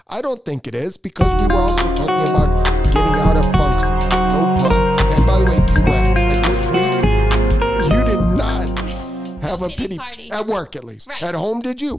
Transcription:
1.21 fm bass D#1, analog synth pad C#3 F#3 D#4, clean electric guitar F#4, synth texture C5, kick
1.39 closed hi-hat
1.50 clean electric guitar F4, high woodblock
1.68 closed hi-hat
1.79 clap
1.97 closed hi-hat
2.08 clean electric guitar F#4
2.26 closed hi-hat
2.37 fm bass D#1
2.66 clap, high woodblock
2.84 kick, closed hi-hat
2.96 clean electric guitar G#4
3.14 closed hi-hat, high woodblock
3.25 fm bass D#1
3.43 closed hi-hat
3.54 fm bass D#1, clean electric guitar F#4, kick
3.72 closed hi-hat
3.83 high woodblock
4.01 closed hi-hat
4.12 clean electric guitar F#4, clap
4.30 closed hi-hat
4.59 closed hi-hat
4.65 clean electric guitar C5
4.70 clean electric guitar A#4, kick
4.99 kick, clap
5.18 fm bass A#1, closed hi-hat
5.47 closed hi-hat, high woodblock
5.58 fm bass D#1, kick
5.64 kick
5.67 kick
5.76 kick, closed hi-hat, high woodblock
5.83 analog synth pad A#3 F4, kick
5.87 fm bass G#1, analog synth pad C3, clean electric guitar F#4, kick
6.05 closed hi-hat
6.16 clean electric guitar F4, high woodblock
6.34 closed hi-hat
6.45 clap
6.63 closed hi-hat
6.74 clean electric guitar F#4
6.92 closed hi-hat
7.03 fm bass G#1, clean electric guitar G#4
7.32 clap, high woodblock
7.50 kick, closed hi-hat
7.62 clean electric guitar A#4
7.80 closed hi-hat, high woodblock
7.91 fm bass G#1, clean electric guitar D#5
8.09 closed hi-hat
8.20 fm bass G#1, analog synth pad C4, kick
8.23 kick
8.26 kick
8.29 kick
8.35 kick, closed hi-hat
8.49 high woodblock
8.67 closed hi-hat
8.78 clap
8.96 closed hi-hat
9.25 closed hi-hat
9.36 kick
9.45 kick
9.54 kick
9.60 kick
9.65 fm bass A#1, kick, clap
9.84 closed hi-hat
10.13 closed hi-hat, high woodblock
10.24 kick
10.42 closed hi-hat, high woodblock

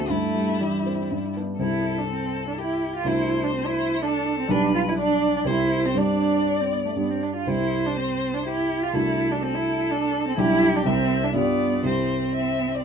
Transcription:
Already playing: grand piano D2 C4 F#4, violin A4
0.09 grand piano G2, cello A3, violin E4
0.35 grand piano G3
0.61 grand piano E3, cello G3
0.86 grand piano C4
1.12 grand piano G2
1.37 grand piano B3 D4
1.59 grand piano C2 G3 C4 E4, cello E4, violin A4
1.98 cello D4
2.10 cello C4
2.47 cello D4
2.58 cello E4, violin G4
2.96 cello F4
3.04 grand piano C2 A3 D4 F#4, cello E4, violin C5
3.43 cello D4
3.55 cello C4
3.66 cello E4
4.02 cello D4, violin A4
4.39 cello C4
4.49 grand piano B1 G3 D4 G4, cello D4, violin B4
4.75 cello F4
4.88 cello E4
4.99 cello D4, violin D5
5.37 cello D4
5.44 grand piano C2 G3 C4 G4, cello E4, violin C5
5.85 cello C4
5.95 grand piano G2 G3 C4 G4, cello D4, violin D5
6.61 cello C4
6.72 cello B3
6.85 cello A3
6.96 grand piano G2 G3 D4 G4, cello B3
7.10 cello C4
7.23 cello D4
7.36 cello F4
7.47 grand piano C2 G3 C4 G4, cello E4, violin C5
7.86 cello D4
7.97 cello C4
8.34 cello D4
8.46 cello E4, violin G4
8.83 cello F4
8.93 grand piano C2 A3 D4 F#4, cello E4, violin A4
9.31 cello D4
9.43 cello C4, violin A4
9.55 cello E4
9.91 cello D4
10.27 cello C4
10.38 grand piano B1 G3 D4 G4, cello E4, violin G4
10.76 cello D4
10.85 grand piano C2 G3 E4 G4, cello C4, violin E5
11.23 cello D4
11.34 grand piano G2 G3 F4 G4, cello B3, violin D5
11.83 grand piano C2 G3 E4 G4, cello C4, violin C5
12.35 violin E5
12.75 violin D5

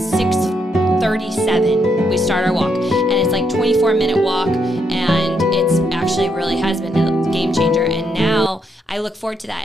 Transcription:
Already playing: steel-string acoustic guitar E4 A4
0.00 steel-string acoustic guitar A3
0.11 steel-string acoustic guitar F#2 C#3 F#3 A3 C#4 F#4, nylon-string guitar F#4
0.42 steel-string acoustic guitar F#3 A3 C#4 F#4
0.73 steel-string acoustic guitar F#2 C#3 F#3 A3 C#4 F#4, nylon-string guitar F#4
0.89 steel-string acoustic guitar F#3 A3 C#4 F#4
1.03 steel-string acoustic guitar F#3 A3 C#4 F#4
1.37 nylon-string guitar A4
1.51 steel-string acoustic guitar F#3 A3 C#4 F#4
1.66 steel-string acoustic guitar F#3 A3 C#4 F#4
1.84 nylon-string guitar B4
1.97 steel-string acoustic guitar F#2 C#3 F#3 A3 C#4 F#4
2.28 steel-string acoustic guitar F#3 A3 C#4 F#4
2.44 steel-string acoustic guitar F#3 A3 C#4 F#4
2.59 steel-string acoustic guitar B2 F#3 B3 D4 F#4, nylon-string guitar C#5
2.90 steel-string acoustic guitar F#3 B3 D4 F#4, nylon-string guitar B4
3.22 steel-string acoustic guitar B2 F#3 B3 D4 F#4
3.37 steel-string acoustic guitar B3 D4 F#4
3.52 steel-string acoustic guitar F#3 B3 D4 F#4, nylon-string guitar A4
3.99 steel-string acoustic guitar B3 D4 F#4
4.15 steel-string acoustic guitar B3 D4, nylon-string guitar G4
4.45 steel-string acoustic guitar B2 F#3 B3 D4 F#4, nylon-string guitar F#4
4.76 steel-string acoustic guitar F#3 B3 D4 F#4
4.91 steel-string acoustic guitar B3 D4 F#4
5.08 steel-string acoustic guitar E3 G3 B3 E4 F#4, nylon-string guitar C#5
5.37 steel-string acoustic guitar G3 B3 E4 F#4, nylon-string guitar B4
5.68 steel-string acoustic guitar E3 G3 B3 E4 F#4
5.83 steel-string acoustic guitar B3 E4 F#4
6.00 steel-string acoustic guitar G3 B3 E4, nylon-string guitar F#4
6.17 nylon-string guitar G4
6.47 steel-string acoustic guitar B3 E4 F#4
6.62 steel-string acoustic guitar G3 B3 E4
6.93 steel-string acoustic guitar E3 G3 B3 E4, nylon-string guitar G4
7.24 steel-string acoustic guitar G3 B3 E4 F#4
7.39 steel-string acoustic guitar B3 E4 F#4
7.55 steel-string acoustic guitar D3 E3 A3 E4 A4, nylon-string guitar B4
7.70 steel-string acoustic guitar A3 E4 A4
7.85 steel-string acoustic guitar E3 A3 E4 A4
8.17 steel-string acoustic guitar D3 E3 A3 E4 A4, nylon-string guitar A4

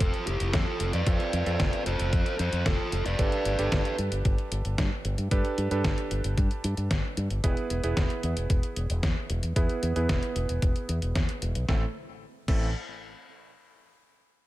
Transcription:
Already playing: electric grand piano C4 F4 A4 C5
0.00 fingered electric bass F1, lead electric guitar F4 A4, kick, closed hi-hat
0.14 closed hi-hat
0.27 fingered electric bass F1, lead electric guitar E4 G4, closed hi-hat
0.40 fingered electric bass F1, closed hi-hat
0.53 fingered electric bass F2, lead electric guitar F4 A4, kick, snare, closed hi-hat
0.80 fingered electric bass F1, closed hi-hat
0.93 fingered electric bass F2, lead electric guitar B4 D5, closed hi-hat
1.07 fingered electric bass F2, electric grand piano C4 F4 A4, kick, closed hi-hat
1.20 closed hi-hat
1.33 fingered electric bass F2, closed hi-hat
1.46 fingered electric bass F2, electric grand piano C4 F4 A4, closed hi-hat
1.60 fingered electric bass F1, kick, snare, closed hi-hat
1.73 closed hi-hat
1.86 fingered electric bass F1, lead electric guitar A4 C5, closed hi-hat
1.99 fingered electric bass F1, closed hi-hat
2.13 fingered electric bass F2, kick, closed hi-hat
2.26 closed hi-hat
2.39 fingered electric bass F2, lead electric guitar A4 C5, closed hi-hat
2.53 fingered electric bass F2, closed hi-hat
2.66 fingered electric bass F1, lead electric guitar F4 A4, kick, snare, closed hi-hat
2.92 fingered electric bass F1, closed hi-hat
3.06 fingered electric bass F1, lead electric guitar B4 D5, closed hi-hat
3.19 fingered electric bass G1, electric grand piano D4 G4 A4 B4, kick, closed hi-hat
3.32 closed hi-hat
3.45 fingered electric bass G1, closed hi-hat
3.59 fingered electric bass G1, electric grand piano D4 G4 A4 B4, closed hi-hat
3.72 fingered electric bass G1, kick, snare, closed hi-hat
3.85 closed hi-hat
3.99 fingered electric bass G2, closed hi-hat
4.12 fingered electric bass G1, closed hi-hat
4.25 fingered electric bass G1, kick, closed hi-hat
4.38 closed hi-hat
4.52 fingered electric bass G1, closed hi-hat
4.65 fingered electric bass G1, closed hi-hat
4.78 fingered electric bass G2, kick, snare, closed hi-hat
5.05 fingered electric bass G1, closed hi-hat
5.18 fingered electric bass G2, closed hi-hat
5.31 fingered electric bass G2, electric grand piano D4 G4 A4 B4, kick, closed hi-hat
5.45 closed hi-hat
5.58 fingered electric bass G2, closed hi-hat
5.71 fingered electric bass G2, electric grand piano D4 G4 A4 B4, closed hi-hat
5.84 fingered electric bass G1, kick, snare, closed hi-hat
5.98 closed hi-hat
6.11 fingered electric bass G1, closed hi-hat
6.24 fingered electric bass G1, closed hi-hat
6.38 fingered electric bass G2, kick, closed hi-hat
6.51 closed hi-hat
6.64 fingered electric bass G2, closed hi-hat
6.77 fingered electric bass G2, closed hi-hat
6.91 fingered electric bass G1, kick, snare, closed hi-hat
7.17 fingered electric bass G2, closed hi-hat
7.30 fingered electric bass G1, closed hi-hat
7.44 fingered electric bass E1, electric grand piano B3 E4 G#4 B4, kick, closed hi-hat
7.57 closed hi-hat
7.70 fingered electric bass E1, closed hi-hat
7.84 fingered electric bass E1, electric grand piano B3 E4 G#4 B4, closed hi-hat
7.97 fingered electric bass E1, kick, snare, closed hi-hat
8.10 closed hi-hat
8.23 fingered electric bass E2, closed hi-hat
8.37 fingered electric bass E1, closed hi-hat
8.50 fingered electric bass E1, kick, closed hi-hat
8.63 closed hi-hat
8.76 fingered electric bass E1, closed hi-hat
8.90 fingered electric bass E1, closed hi-hat
9.03 fingered electric bass E2, kick, snare, closed hi-hat
9.30 fingered electric bass E1, closed hi-hat
9.43 fingered electric bass E2, closed hi-hat
9.56 fingered electric bass E2, electric grand piano B3 E4 G#4 B4, kick, closed hi-hat
9.69 closed hi-hat
9.83 fingered electric bass E2, closed hi-hat
9.96 fingered electric bass E2, electric grand piano B3 E4 G#4 B4, closed hi-hat
10.09 fingered electric bass E1, kick, snare, closed hi-hat
10.23 closed hi-hat
10.36 fingered electric bass E1, closed hi-hat
10.49 fingered electric bass E1, closed hi-hat
10.62 fingered electric bass E1, kick, closed hi-hat
10.76 closed hi-hat
10.89 fingered electric bass E2, closed hi-hat
11.02 fingered electric bass E1, closed hi-hat
11.15 fingered electric bass E2, kick, snare, closed hi-hat
11.29 closed hi-hat
11.42 fingered electric bass E1, closed hi-hat
11.55 fingered electric bass B1, closed hi-hat
11.69 fingered electric bass A1, electric grand piano A3 C4 E4 A4, kick, snare
12.48 fingered electric bass A1, electric grand piano A3 C4 E4 A4, kick, crash

